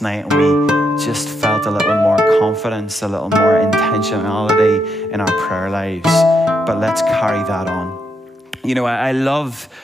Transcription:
Already playing: E3 C5 D5 E5
0.30 D3 D5
0.69 C5
1.43 D5
1.80 E5
2.18 A4
3.32 A3 A4
3.73 G4
4.49 A4
5.27 C5
6.04 E3 E5
6.47 C4
6.87 E4
7.28 G4
7.67 C5
7.76 D#5
8.16 D5

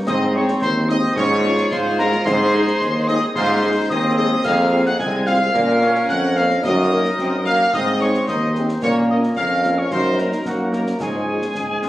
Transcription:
0.07 G#2 C4 D#4 C5 D#5 D#6, concert bass drum, snare, crash
0.35 G#3 C4 D#4 C#5 C#6
0.48 snare
0.62 D#2 D#4 C5 C6, concert bass drum, snare
0.89 G#3 C4 D#4 D#5 D#6, snare
1.16 G#2 C#4 F4 G#4 C#5 C#6, concert bass drum, snare
1.44 G#3 C#4 D#4 F4, snare
1.57 snare
1.71 G#2 F4 C5 C6, concert bass drum, snare
1.98 G#3 C#4 F4 A#4 A#5, snare
2.12 snare
2.25 G#2 C4 D#4 G#4 C5 C6, concert bass drum, snare, crash
2.54 G#3 D#4 G#4
2.67 snare
2.81 D#2 G#3, concert bass drum, snare
3.07 G#3 C4 D#4 G#4 D#5 D#6, snare
3.35 G#2 D#4 F4 G#4 C5 C6, concert bass drum, snare
3.63 G#3 D#4 G#4
3.90 D#2 C4 D#4 G#4 D#5 D#6, concert bass drum, snare
4.17 G#3 D#4 G#4 D#5 D#6
4.44 F2 A#3 C4 G#4 F5 F6, concert bass drum, snare, crash
4.72 C4 F4 G#4
4.86 F#5 F#6, snare
4.98 C2 G#3 C4 G#4 G#5 G#6, concert bass drum, snare
5.26 C4 F4 G#4 F5 F6, snare
5.53 A#2 A#3 C#4 A#4, concert bass drum, snare
5.81 A#3 C#4 A#4, snare
5.95 snare
6.09 F2 F#5 F#6, concert bass drum, snare
6.36 A#3 C#4 A#4 F5 F6, snare
6.50 snare
6.62 F#2 D#4 A#4 D#5 D#6, concert bass drum, snare, crash
6.90 A#3 D#4 A#4
7.05 snare
7.18 F#2 C4, concert bass drum, snare
7.45 A#3 D#4 A#4 F5 F6, snare
7.72 G#2 C4 D#4 C5 D#5 D#6, concert bass drum, snare
8.00 C4 D#4 G#4 C#5 C#6, snare
8.14 snare
8.27 D#2 D#4 C5 D#5 D#6, concert bass drum, snare
8.54 C4 D#4 G#4, snare
8.69 snare
8.82 A#2 A#3 C#4 A#4 C#5 C#6, concert bass drum, snare, crash
9.09 A#3 C#4 F4 D#5 D#6
9.23 snare
9.36 F2 C#4 A#4 F5 F6, concert bass drum, snare
9.63 A#3 C#4 F4, snare
9.78 C#5 C#6
9.91 F#2 D#4 A#4 C5 C6, concert bass drum, snare
10.18 A#3 D#4 A#4 A#5, snare
10.32 snare
10.45 F#2 A#3 D#4 F#4 A#4 F#5, concert bass drum, snare
10.73 A#3 D#4 A#4 A#5, snare
10.87 snare
11.00 G#2 G#3 F4 G#4 C#5 G#5, concert bass drum, snare, crash
11.28 C#4 F4 G#4
11.42 snare
11.55 G#2 G#4, concert bass drum, snare
11.82 C#4 F4 G#4, snare

